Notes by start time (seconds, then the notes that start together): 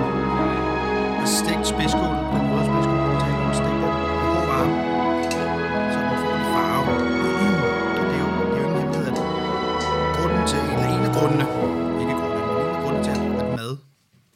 Already playing: C2 F#3 F#4
0.00 C2 D#3 D#4 G#4 G#5
0.37 D#4 E4
0.76 G#3 D#4 G#4
1.15 G#3 D#4
1.53 A3 D#4 G#4 F#5
1.93 D#4
2.30 C#2 E3 G#3 C#4 E4 G#4 E5
2.69 E4
3.07 F#3 G#4
3.45 E3 G#3
3.82 D#2 E3 G#3 G#4 E5
4.22 E4
4.58 E1 E2 E3 G#3 B3 E4 G#4 B4 F#5
4.98 B3 E4
5.35 E3 A3 E4 G#4 B4 G#5
5.74 G#3
6.11 E3 G#3 E4 G#4 B4 B5
6.48 E4 F#4
6.85 E1 E2 F#3 A#3 F#4 A#4 C#6
7.24 G#3 F#4
7.62 E4 G#4 A#4
7.98 F#3 A#4
8.37 D#4 A#4 C#5
8.74 C#4 F#4
9.12 D#2 F#3 B3 F#4 A4 B4 B5
9.51 A3 F#4
9.90 G#3 B3 D#4 B4
10.30 A3 C#4 G#5
10.72 B1 B2 D#3 F#3 D#4 A4 F#5
11.15 F#3 D#4 B4
11.59 E1 E2 E3 G#3 E4 G#4 E5
12.06 E4
12.49 E3 B4
12.92 F#3 G#3
13.34 G#3 B4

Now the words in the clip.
jeg har stegt spidskålet, den røde spidskål, jeg har talt om, stegt den ved hård varme, så den får lidt farve. og det er, jo, det er jo ingen hemmelighed, at grunden til, eller en af grundene, ikke grunden, men en af grundene til, at, at mad